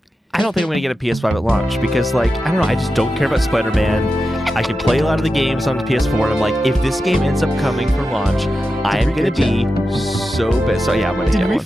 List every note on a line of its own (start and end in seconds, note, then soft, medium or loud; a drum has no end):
0.38 snare medium
0.56 snare medium
0.75 high tom medium
1.12 mid tom medium
1.31 floor tom medium
1.48 2.58 C2 medium
1.48 2.58 C3 soft
1.48 2.18 G3 medium
1.48 2.19 C4 medium
1.48 2.19 E4 medium
1.48 4.85 E5 soft
1.48 3.74 G5 soft
1.48 2.20 B5 medium
1.48 3.73 B5 soft
1.48 kick medium
1.48 closed hi-hat medium
1.52 2.59 E4 medium
1.52 2.59 G4 medium
1.52 2.23 C5 medium
1.52 5.98 E6 medium
1.87 closed hi-hat soft
2.24 2.63 A4 medium
2.24 kick medium
2.24 closed hi-hat soft
2.61 3.71 G1 medium
2.61 3.32 C3 soft
2.61 3.31 G3 soft
2.61 3.71 B3 medium
2.61 3.32 E4 soft
2.61 3.71 E4 medium
2.61 3.38 G4 medium
2.61 3.33 A4 medium
2.61 cross-stick medium
2.61 closed hi-hat medium
2.99 closed hi-hat soft
3.36 3.73 G4 medium
3.36 kick medium
3.36 closed hi-hat soft
3.73 4.83 F1 medium
3.73 4.45 F3 medium
3.73 3.80 G3 soft
3.73 4.44 E4 medium
3.73 4.86 C5 soft
3.73 4.45 C5 medium
3.73 7.09 A5 soft
3.73 kick medium
3.73 closed hi-hat medium
3.78 4.47 A3 medium
3.78 4.85 C4 soft
3.78 4.85 E4 soft
3.78 4.61 A4 medium
4.11 closed hi-hat soft
4.49 closed hi-hat soft
4.84 5.96 A1 medium
4.84 5.95 A2 medium
4.84 5.56 A3 medium
4.84 5.56 E4 medium
4.84 5.57 G4 medium
4.84 5.98 C#5 soft
4.84 5.57 C#5 medium
4.84 5.99 G5 soft
4.84 cross-stick medium
4.84 closed hi-hat medium
5.25 closed hi-hat soft
5.62 closed hi-hat soft
5.98 7.09 D2 medium
5.98 7.08 D3 soft
5.98 6.69 A3 medium
5.98 6.69 D4 medium
5.98 6.70 F4 medium
5.98 7.11 C5 soft
5.98 6.70 C5 medium
5.98 8.22 F5 soft
5.98 7.11 D6 soft
5.98 kick medium
5.98 closed hi-hat medium
6.03 7.11 F4 medium
6.03 6.77 A4 medium
6.03 6.73 C5 medium
6.37 closed hi-hat soft
6.75 7.14 A4 medium
6.75 kick medium
6.75 closed hi-hat soft
7.11 8.22 G1 medium
7.11 8.21 G2 soft
7.11 7.82 G3 medium
7.11 7.82 C4 soft
7.11 7.83 F4 soft
7.11 8.24 A4 soft
7.11 7.83 A4 medium
7.11 8.24 G5 soft
7.11 9.36 C6 medium
7.11 cross-stick medium
7.11 closed hi-hat medium
7.15 8.22 C4 medium
7.15 8.22 D4 medium
7.15 7.86 G4 medium
7.51 closed hi-hat soft
7.88 8.27 A4 medium
7.88 kick medium
7.88 closed hi-hat soft
8.23 9.34 G1 medium
8.23 9.34 G2 soft
8.23 8.94 G3 medium
8.23 8.95 C4 medium
8.23 8.95 E4 medium
8.23 10.48 G4 soft
8.23 9.37 C5 soft
8.23 8.96 C5 medium
8.23 9.37 E5 soft
8.23 kick medium
8.23 closed hi-hat medium
8.28 9.36 C4 soft
8.28 9.36 E4 soft
8.28 9.12 G4 medium
8.63 closed hi-hat soft
9.01 kick medium
9.01 closed hi-hat soft
9.36 10.47 G1 medium
9.36 10.47 G2 medium
9.36 10.07 G3 medium
9.36 10.08 D4 medium
9.36 10.08 F4 soft
9.36 10.09 B4 medium
9.36 snare soft
9.40 10.51 D5 soft
9.40 11.56 G5 soft
9.40 10.51 B5 medium
9.76 high tom medium
9.95 mid tom medium
10.15 mid tom medium
10.33 floor tom medium
10.48 11.56 F1 medium
10.48 11.20 F3 medium
10.48 11.20 A3 medium
10.48 11.20 E4 medium
10.48 11.56 A4 soft
10.48 11.21 C5 medium
10.48 11.56 E5 soft
10.48 11.56 C6 medium
10.48 kick medium
10.48 closed hi-hat medium
10.53 11.56 E4 medium
10.53 11.24 A4 medium
10.53 11.23 C5 medium
10.89 closed hi-hat soft
11.25 11.56 A4 medium
11.25 kick medium
11.25 closed hi-hat soft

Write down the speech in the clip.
I don't think I'm going to get a PS5 at launch because, like, I don't know, I just don't care about Spider Man. I can play a lot of the games on PS4, and I'm like, if this game ends up coming for launch, I am going to be so bad. So yeah, I'm going to Did get we one.